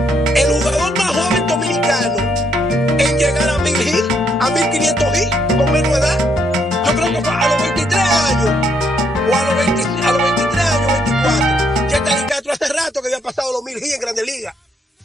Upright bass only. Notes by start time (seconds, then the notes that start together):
Already playing: C2
0.78 F2
1.30 A#1
2.18 G1
2.70 C2
3.57 F2
4.09 A#1
4.97 G1
5.49 C2
6.36 F2
6.89 A#1
7.76 G1
8.28 C2
9.15 F2
9.67 A#1
10.54 G1
11.06 C2
11.93 F2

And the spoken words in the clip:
El jugador más joven dominicano en llegar a mil hits, a 1500 hits, con menos edad. Yo Así creo que es. fue a los 23 años, o a los, 20 a los 23 años, 24. Ya Stalin Castro hace rato que había pasado los mil hits en Grandes Ligas.